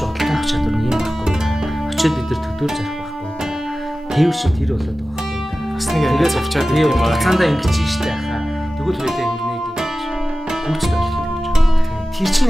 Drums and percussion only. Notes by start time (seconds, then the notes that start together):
0.21 darbuka tek, frame drum
0.92 darbuka tek, frame drum
1.27 frame drum, darbuka dum
1.62 darbuka tek, frame drum
1.98 darbuka ka
2.34 darbuka ka
2.68 darbuka tek, frame drum
3.39 darbuka tek, frame drum
4.10 darbuka tek, frame drum
4.45 frame drum, darbuka dum
4.80 frame drum
5.17 darbuka ka
5.53 darbuka ka
5.87 darbuka tek, frame drum
6.58 darbuka tek, frame drum
7.29 darbuka tek, frame drum
7.65 frame drum, darbuka dum
8.00 darbuka tek, frame drum
9.06 darbuka tek, frame drum
9.76 darbuka tek, frame drum
10.12 darbuka tek
10.29 darbuka ka
10.47 darbuka tek, frame drum
10.65 darbuka ka
10.83 darbuka dum, frame drum
11.18 frame drum
11.89 darbuka ka
12.25 darbuka tek, frame drum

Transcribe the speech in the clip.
худалдан авах чадвар нь юм байхгүй да. Очоод бид нар төдөр зарах байхгүй да. Тэвэр чин тэр болоод байгаа байхгүй да. Бас нэг анаа зовчаад идэм юм аа. Хугацаандаа ингэж штэ хаа. Тэгвэл хоёлаа ингэнэ гэж гүйцэд ойлголт гэж байгаа. Тэр чинь